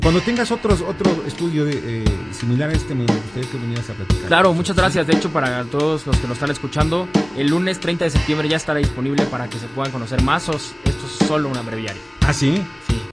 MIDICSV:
0, 0, Header, 1, 2, 480
1, 0, Start_track
1, 0, Tempo, 676437
1, 28, Time_signature, 6, 3, 24, 8
1, 9301, End_track
2, 0, Start_track
2, 0, Title_t, "Drums"
2, 13, Note_on_c, 9, 49, 108
2, 18, Note_on_c, 9, 36, 110
2, 21, Note_on_c, 9, 54, 97
2, 84, Note_off_c, 9, 49, 0
2, 89, Note_off_c, 9, 36, 0
2, 92, Note_off_c, 9, 54, 0
2, 257, Note_on_c, 9, 51, 77
2, 328, Note_off_c, 9, 51, 0
2, 497, Note_on_c, 9, 51, 72
2, 500, Note_on_c, 9, 36, 84
2, 501, Note_on_c, 9, 54, 104
2, 568, Note_off_c, 9, 51, 0
2, 571, Note_off_c, 9, 36, 0
2, 572, Note_off_c, 9, 54, 0
2, 741, Note_on_c, 9, 51, 93
2, 743, Note_on_c, 9, 54, 29
2, 746, Note_on_c, 9, 38, 112
2, 812, Note_off_c, 9, 51, 0
2, 814, Note_off_c, 9, 54, 0
2, 817, Note_off_c, 9, 38, 0
2, 978, Note_on_c, 9, 51, 68
2, 988, Note_on_c, 9, 54, 94
2, 1049, Note_off_c, 9, 51, 0
2, 1059, Note_off_c, 9, 54, 0
2, 1106, Note_on_c, 9, 54, 29
2, 1177, Note_off_c, 9, 54, 0
2, 1220, Note_on_c, 9, 51, 75
2, 1291, Note_off_c, 9, 51, 0
2, 1463, Note_on_c, 9, 36, 111
2, 1463, Note_on_c, 9, 51, 90
2, 1464, Note_on_c, 9, 54, 98
2, 1534, Note_off_c, 9, 36, 0
2, 1534, Note_off_c, 9, 51, 0
2, 1535, Note_off_c, 9, 54, 0
2, 1703, Note_on_c, 9, 51, 66
2, 1774, Note_off_c, 9, 51, 0
2, 1943, Note_on_c, 9, 54, 99
2, 1946, Note_on_c, 9, 36, 88
2, 1949, Note_on_c, 9, 51, 74
2, 2014, Note_off_c, 9, 54, 0
2, 2017, Note_off_c, 9, 36, 0
2, 2020, Note_off_c, 9, 51, 0
2, 2185, Note_on_c, 9, 51, 105
2, 2186, Note_on_c, 9, 54, 31
2, 2191, Note_on_c, 9, 38, 116
2, 2256, Note_off_c, 9, 51, 0
2, 2257, Note_off_c, 9, 54, 0
2, 2262, Note_off_c, 9, 38, 0
2, 2429, Note_on_c, 9, 54, 96
2, 2431, Note_on_c, 9, 51, 79
2, 2500, Note_off_c, 9, 54, 0
2, 2502, Note_off_c, 9, 51, 0
2, 2549, Note_on_c, 9, 54, 32
2, 2620, Note_off_c, 9, 54, 0
2, 2668, Note_on_c, 9, 51, 81
2, 2739, Note_off_c, 9, 51, 0
2, 2909, Note_on_c, 9, 36, 109
2, 2910, Note_on_c, 9, 51, 107
2, 2911, Note_on_c, 9, 54, 105
2, 2980, Note_off_c, 9, 36, 0
2, 2981, Note_off_c, 9, 51, 0
2, 2982, Note_off_c, 9, 54, 0
2, 3154, Note_on_c, 9, 51, 76
2, 3225, Note_off_c, 9, 51, 0
2, 3390, Note_on_c, 9, 36, 78
2, 3390, Note_on_c, 9, 54, 105
2, 3392, Note_on_c, 9, 51, 85
2, 3461, Note_off_c, 9, 36, 0
2, 3461, Note_off_c, 9, 54, 0
2, 3463, Note_off_c, 9, 51, 0
2, 3632, Note_on_c, 9, 51, 107
2, 3634, Note_on_c, 9, 54, 32
2, 3638, Note_on_c, 9, 38, 110
2, 3703, Note_off_c, 9, 51, 0
2, 3705, Note_off_c, 9, 54, 0
2, 3709, Note_off_c, 9, 38, 0
2, 3869, Note_on_c, 9, 54, 102
2, 3875, Note_on_c, 9, 51, 81
2, 3940, Note_off_c, 9, 54, 0
2, 3946, Note_off_c, 9, 51, 0
2, 3989, Note_on_c, 9, 54, 29
2, 4060, Note_off_c, 9, 54, 0
2, 4114, Note_on_c, 9, 51, 84
2, 4185, Note_off_c, 9, 51, 0
2, 4345, Note_on_c, 9, 54, 107
2, 4349, Note_on_c, 9, 36, 118
2, 4352, Note_on_c, 9, 51, 103
2, 4416, Note_off_c, 9, 54, 0
2, 4420, Note_off_c, 9, 36, 0
2, 4423, Note_off_c, 9, 51, 0
2, 4470, Note_on_c, 9, 54, 34
2, 4541, Note_off_c, 9, 54, 0
2, 4590, Note_on_c, 9, 51, 69
2, 4661, Note_off_c, 9, 51, 0
2, 4828, Note_on_c, 9, 36, 79
2, 4830, Note_on_c, 9, 54, 106
2, 4832, Note_on_c, 9, 51, 77
2, 4899, Note_off_c, 9, 36, 0
2, 4901, Note_off_c, 9, 54, 0
2, 4903, Note_off_c, 9, 51, 0
2, 4952, Note_on_c, 9, 54, 31
2, 5023, Note_off_c, 9, 54, 0
2, 5068, Note_on_c, 9, 51, 97
2, 5071, Note_on_c, 9, 54, 30
2, 5074, Note_on_c, 9, 38, 109
2, 5139, Note_off_c, 9, 51, 0
2, 5142, Note_off_c, 9, 54, 0
2, 5145, Note_off_c, 9, 38, 0
2, 5303, Note_on_c, 9, 51, 75
2, 5306, Note_on_c, 9, 54, 99
2, 5374, Note_off_c, 9, 51, 0
2, 5377, Note_off_c, 9, 54, 0
2, 5549, Note_on_c, 9, 51, 77
2, 5551, Note_on_c, 9, 54, 27
2, 5620, Note_off_c, 9, 51, 0
2, 5622, Note_off_c, 9, 54, 0
2, 5670, Note_on_c, 9, 54, 32
2, 5741, Note_off_c, 9, 54, 0
2, 5781, Note_on_c, 9, 54, 100
2, 5788, Note_on_c, 9, 36, 112
2, 5791, Note_on_c, 9, 49, 95
2, 5852, Note_off_c, 9, 54, 0
2, 5859, Note_off_c, 9, 36, 0
2, 5862, Note_off_c, 9, 49, 0
2, 6033, Note_on_c, 9, 51, 72
2, 6104, Note_off_c, 9, 51, 0
2, 6266, Note_on_c, 9, 54, 99
2, 6268, Note_on_c, 9, 36, 82
2, 6273, Note_on_c, 9, 51, 72
2, 6337, Note_off_c, 9, 54, 0
2, 6339, Note_off_c, 9, 36, 0
2, 6344, Note_off_c, 9, 51, 0
2, 6510, Note_on_c, 9, 54, 35
2, 6512, Note_on_c, 9, 51, 103
2, 6517, Note_on_c, 9, 38, 116
2, 6581, Note_off_c, 9, 54, 0
2, 6583, Note_off_c, 9, 51, 0
2, 6588, Note_off_c, 9, 38, 0
2, 6748, Note_on_c, 9, 54, 93
2, 6754, Note_on_c, 9, 51, 77
2, 6819, Note_off_c, 9, 54, 0
2, 6825, Note_off_c, 9, 51, 0
2, 6870, Note_on_c, 9, 54, 34
2, 6941, Note_off_c, 9, 54, 0
2, 6990, Note_on_c, 9, 51, 81
2, 7061, Note_off_c, 9, 51, 0
2, 7228, Note_on_c, 9, 36, 106
2, 7228, Note_on_c, 9, 54, 109
2, 7230, Note_on_c, 9, 51, 101
2, 7299, Note_off_c, 9, 36, 0
2, 7299, Note_off_c, 9, 54, 0
2, 7301, Note_off_c, 9, 51, 0
2, 7467, Note_on_c, 9, 51, 81
2, 7538, Note_off_c, 9, 51, 0
2, 7706, Note_on_c, 9, 54, 117
2, 7707, Note_on_c, 9, 36, 89
2, 7707, Note_on_c, 9, 51, 83
2, 7777, Note_off_c, 9, 54, 0
2, 7778, Note_off_c, 9, 36, 0
2, 7778, Note_off_c, 9, 51, 0
2, 7948, Note_on_c, 9, 51, 106
2, 7952, Note_on_c, 9, 54, 34
2, 7953, Note_on_c, 9, 38, 110
2, 8019, Note_off_c, 9, 51, 0
2, 8023, Note_off_c, 9, 54, 0
2, 8024, Note_off_c, 9, 38, 0
2, 8189, Note_on_c, 9, 51, 80
2, 8189, Note_on_c, 9, 54, 99
2, 8260, Note_off_c, 9, 51, 0
2, 8260, Note_off_c, 9, 54, 0
2, 8315, Note_on_c, 9, 54, 36
2, 8385, Note_off_c, 9, 54, 0
2, 8429, Note_on_c, 9, 51, 81
2, 8500, Note_off_c, 9, 51, 0
2, 8669, Note_on_c, 9, 54, 111
2, 8670, Note_on_c, 9, 36, 114
2, 8673, Note_on_c, 9, 51, 106
2, 8740, Note_off_c, 9, 54, 0
2, 8741, Note_off_c, 9, 36, 0
2, 8744, Note_off_c, 9, 51, 0
2, 8913, Note_on_c, 9, 51, 70
2, 8984, Note_off_c, 9, 51, 0
2, 9148, Note_on_c, 9, 36, 84
2, 9152, Note_on_c, 9, 51, 81
2, 9152, Note_on_c, 9, 54, 115
2, 9219, Note_off_c, 9, 36, 0
2, 9223, Note_off_c, 9, 51, 0
2, 9223, Note_off_c, 9, 54, 0
2, 9301, End_track
0, 0, End_of_file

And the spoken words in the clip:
Cuando tengas otros, otro estudio de, eh, similar a este, me gustaría que vinieras a platicar. Claro, muchas gracias. De hecho, para todos los que nos están escuchando, el lunes 30 de septiembre ya estará disponible para que se puedan conocer más. Esto es solo un abreviario. ¿Ah, sí? Sí.